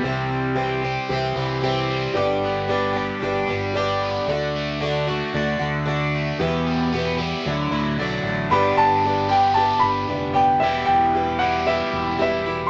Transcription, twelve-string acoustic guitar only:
X:1
M:4/4
L:1/8
Q:1/4=113
K:G
V:1 name="Twelve-string acoustic guitar"
[C,E,G,CG]2 [C,E,G,CG] [G,CG] [E,G,CG] [G,CG] [C,E,G,CG]2 | [G,,D,G,B,DG]2 [G,,D,G,B,DG] [G,B,DG] [G,B,DG] [G,B,DG] [G,,D,G,B,DG]2 | [D,A,DF]2 [D,A,DF] [A,DF] [D,A,DF] [A,DF] [D,A,DF]2 | [E,,B,,E,G,B,G]2 [E,,B,,E,G,B,G] [E,G,B,G] [F,A,DE] [A,DE] [D,F,A,DE]2 |
[G,,D,G,B,DG]2 [G,B,DG] [G,B,DG] [G,B,DG]2 [G,B,DG] [G,B,DG] | [E,,B,,E,G,EG]2 [E,G,EG] [E,G,EG] [E,G,EG]2 [E,G,EG] [E,G,EG] |]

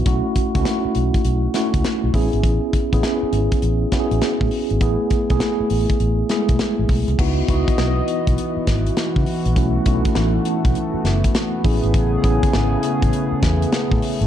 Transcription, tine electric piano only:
X:1
M:4/4
L:1/16
Q:"Swing 16ths" 1/4=101
K:C#m
V:1 name="Tine electric piano"
[A,CEF]2 z [A,CDEF]4- [A,CDEF] z2 [A,CEF]4 [B,CEG]2- | [B,CEG]2 z [B,CEG]4- [B,CEG] z2 [B,CEFG]4 z2 | [A,B,EG]2 z [A,B,EG]4- [A,B,EG] z2 [G,A,B,EG]4 z2 | [B,DEF] z [B,DEF]6 z8 |
[A,CEF] z [A,CDEF]6 z6 [B,CEG]2- | [B,CEG] z [B,CEG]6 z8 |]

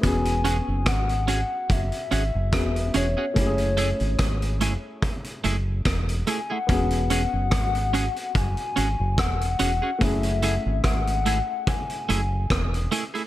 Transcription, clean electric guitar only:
X:1
M:4/4
L:1/16
Q:"Swing 16ths" 1/4=72
K:E
V:1 name="Clean electric guitar"
z2 [CFG] z3 [CFG] z3 [CFG] z3 [CFG] [CFG] | z2 [A,EG] z3 [A,EG] z3 [A,EG] z3 [A,EG] [A,EG] | z2 [CFG] z3 [CFG] z3 [CFG] z3 [CFG] [CFG] | z2 [A,EG] z3 [A,EG] z3 [A,EG] z3 [A,EG] [A,EG] |]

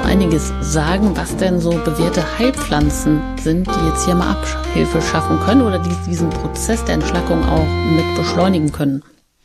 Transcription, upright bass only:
X:1
M:3/4
L:1/8
Q:"Swing" 1/4=143
K:Fmix
V:1 name="Upright bass" clef=bass
C,,6 | B,,,6 | F,,,6 | C,,6 |
F,,6 | C,,6 | F,,4- F,, E,, |]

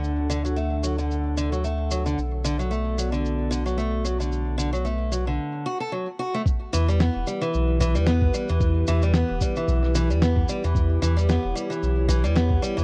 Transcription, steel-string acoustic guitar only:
X:1
M:4/4
L:1/16
Q:"Swing 16ths" 1/4=112
K:Edor
V:1 name="Steel-string acoustic guitar" clef=bass
D,2 D, F, A,2 F, D,3 D, F, A,2 F, D, | z2 D, F, A,2 F, D,3 D, F, A,2 F, D,- | D,2 D, F, A,2 F, D,3 F A F, z F A, | z2 E, G, B,2 G, E,3 E, G, B,2 G, E,- |
E,2 E, G, B,2 G, E,3 E, G, B,2 G, E,- | E,2 E, G, B,2 G, E,3 E, G, B,2 G, E, |]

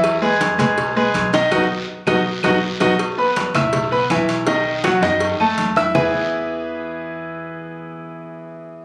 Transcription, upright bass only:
X:1
M:4/4
L:1/8
Q:1/4=162
K:E
V:1 name="Upright bass" clef=bass
E,,3 B,,,3 B,,,2 | B,,, z2 B,,, z B,,, z B,,, | z3 B,,,3 B,,,2- | B,,,3 F,,2 F,, E,,2 |
E,,8- | E,,8 |]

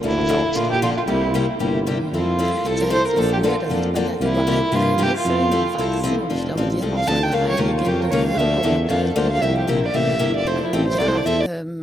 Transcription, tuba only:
X:1
M:4/4
L:1/8
Q:"Swing" 1/4=230
K:F
V:1 name="Tuba" clef=bass
D,,4 B,,4 | C,,4 G,,,4 | F,,4 C,,4 | B,,,4 F,,4 |
C,,4 G,,4 | F,,4 C,,4 | F,,,2 A,,,2 C,,2 D,,2 | _D,,2 _E,,2 F,,2 D,,2 |
D,,2 E,,2 F,,2 D,,2 | C,,2 B,,,2 A,,,2 G,,,2 | F,,, z A,,,2 C,,2 E,,2 |]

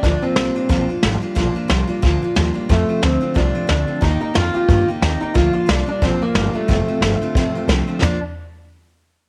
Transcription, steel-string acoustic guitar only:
X:1
M:4/4
L:1/8
Q:"Swing" 1/4=180
K:Bb
V:1 name="Steel-string acoustic guitar"
[B,,F,B,DF] [B,DF] [F,B,DF] [B,DF] [B,,F,B,DF] [B,DF] [F,B,DF] [B,DF] | [B,,F,B,DF] [B,DF] [F,B,DF] [B,DF] [B,,F,B,DF] [B,DF] [F,B,DF] [B,DF] | [F,,C,F,A,CF] [F,A,CF] [F,A,CF] [F,A,CF] [F,,C,F,A,CF] [F,A,CF] [F,A,CF] [F,A,CF] | [E,B,EG] [B,EG] [E,B,EG] [B,EG] [E,B,EG] [B,EG] [E,B,EG] [B,EG] |
[B,,F,B,DF] [B,DF] [F,B,DF] [B,DF] [B,,F,B,DF] [B,DF] [F,B,DF] [B,DF] | [F,,C,F,A,CF] [F,A,CF] [F,A,CF] [F,A,CF] [F,,C,F,A,CF] [F,A,CF] [F,A,CF] [F,A,CF] | [B,,F,B,DF] z6 z |]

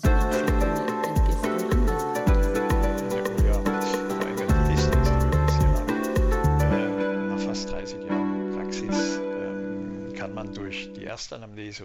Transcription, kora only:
X:1
M:4/4
L:1/16
Q:"Swing 16ths" 1/4=108
K:Em
V:1 name="Kora"
[FA] z [GB] [Ac] [Ad] z [Ac] z3 [GB] z2 [FA] z [Bd] | [EG] z [FA] [GB] [Bd] z [GB] z3 [FA] z2 [EG] z [GB] | [FA] z [GB] [Ac] [Ad] z [Ac] z3 [GB] z2 [FA] z [Bd] | z16 |
z16 |]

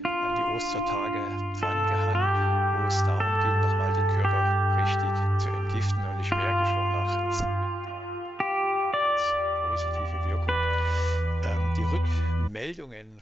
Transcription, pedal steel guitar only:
X:1
M:4/4
L:1/8
Q:1/4=58
K:Gmix
V:1 name="Pedal steel guitar"
F3 A G2 A2 | G3 z F3 z | G d3 B3 z |]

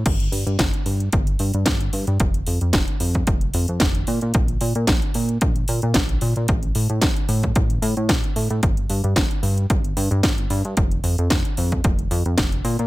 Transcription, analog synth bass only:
X:1
M:4/4
L:1/16
Q:"Swing 16ths" 1/4=112
K:Gm
V:1 name="Analog synth bass" clef=bass
G,,,2 G,, G,, G,,, z G,,2 G,,,2 G,, G,, G,,,2 G,, G,, | F,,,2 F,, F,, F,,, z F,,2 F,,,2 F,, F,, F,,,2 B,, B,, | B,,,2 B,, B,, B,,, z B,,2 B,,,2 B,, B,, B,,,2 B,, B,, | A,,,2 A,, A,, A,,, z A,,2 A,,,2 A,, A,, A,,, z A,, A,, |
G,,,2 G,, G,, G,,, z G,,2 G,,,2 G,, G,, G,,,2 G,, G,, | F,,,2 F,, F,, F,,, z F,,2 F,,,2 F,, F,, F,,,2 B,, B,, |]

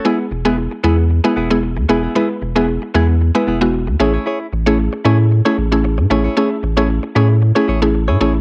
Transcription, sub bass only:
X:1
M:4/4
L:1/16
Q:1/4=114
K:E
V:1 name="Sub bass" clef=bass
z2 E,,,4 E,,4 E,,,3 E,, E,,,2 | z2 E,,,4 E,,4 E,,,3 E,, A,,,2 | z2 A,,,4 A,,4 A,,,3 A,, A,,,2 | z2 A,,,4 A,,4 A,,,3 A,, A,,,2 |]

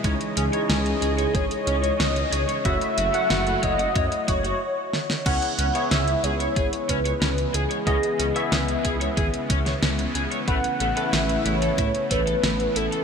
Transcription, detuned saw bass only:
X:1
M:4/4
L:1/8
Q:1/4=92
K:C#m
V:1 name="Detuned saw bass" clef=bass
C,, C,, C,, C,, G,,, C,, C,, C,, | F,,, F,,, F,,, F,,, F,, F,,, z2 | C,, C,, C,, C,, G,,, C,, C,, C,, | C,, C,, C,, C,, G,,, C,, C,, C,, |
A,,, A,,, A,,, A,,, A,, A,,, A,,, A,,, |]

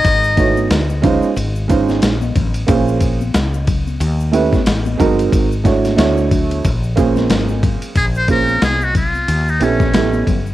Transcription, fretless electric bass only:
X:1
M:4/4
L:1/16
Q:"Swing 16ths" 1/4=91
K:Abmix
V:1 name="Fretless electric bass" clef=bass
A,,,4 =D,,3 z A,,,4 B,,,2 =A,,,2 | B,,,4 D,,4 E,,3 z =A,,,2 =G,,,2 | A,,,4 =D,,4 B,,,4 A,,,3 z | B,,,4 C,,4 E,,2 B,,,2 =A,,,2 =G,,,2 |]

